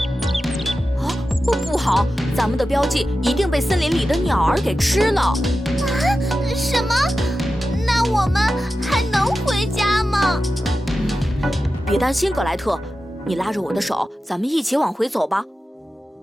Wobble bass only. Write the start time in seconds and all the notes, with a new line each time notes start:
Already playing: B1
1.31 B1
3.05 B1
4.13 A1
4.57 D2
4.79 B1
6.53 B1
8.26 B1
10.01 B1
10.87 F#1
11.53 C#2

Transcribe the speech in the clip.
啊，不好！咱们的标记一定被森林里的鸟儿给吃了。啊？什么？那我们还能回家吗？嗯，别担心，格莱特，你拉着我的手，咱们一起往回走吧。